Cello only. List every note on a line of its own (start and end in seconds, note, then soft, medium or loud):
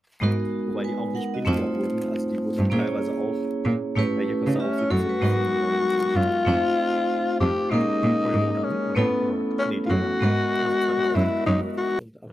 0.22 0.30 G#2 medium
1.46 1.54 F2 medium
2.58 2.66 G2 medium
2.71 2.79 A#2 medium
3.65 3.73 A#2 medium
3.96 4.04 A2 medium
4.46 4.54 C#3 medium
4.91 4.99 F#2 medium
5.22 5.30 G#2 medium
6.15 6.23 F#2 medium
6.47 6.55 F2 medium
7.41 7.49 F2 medium
7.72 7.80 A#2 medium
8.03 8.11 A#2 medium
8.34 8.42 G#2 medium
8.96 9.04 A2 medium
9.90 9.98 F#2 medium
10.22 10.30 G#2 medium
11.15 11.23 F#2 medium
11.46 11.54 F#2 loud